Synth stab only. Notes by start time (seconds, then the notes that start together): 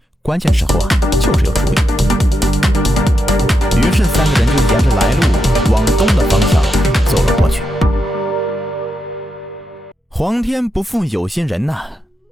0.69 G3 A#3 D4
1.02 G3 A#3 D4
1.24 G3 A#3 D4
1.56 G3 A#3 D4
1.88 G3 A#3 D4
2.10 G3 A#3 D4
2.42 G3 A#3 D4
2.75 G3 A#3 D4
2.96 G3 A#3 D4
3.28 G3 A#3 D4
3.61 G3 A#3 D4
3.83 G3 A#3 D4
4.14 G3 A#3 D4
4.47 G3 A#3 D4
4.69 G3 A#3 D4
5.01 G3 A#3 D4
5.34 G3 A#3 D4
5.55 G3 A#3 D4
5.87 G3 A#3 D4
6.20 G3 A#3 D4
6.42 G3 A#3 D4
6.73 G3 A#3 D4
7.06 G3 A#3 D4
7.28 G3 A#3 D4
7.38 G3 A#3 D4
7.81 G3 A#3 D4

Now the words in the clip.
关键时候啊就是有主意。于是三个人就沿着来路往东的方向走了过去。皇天不负有心人呐！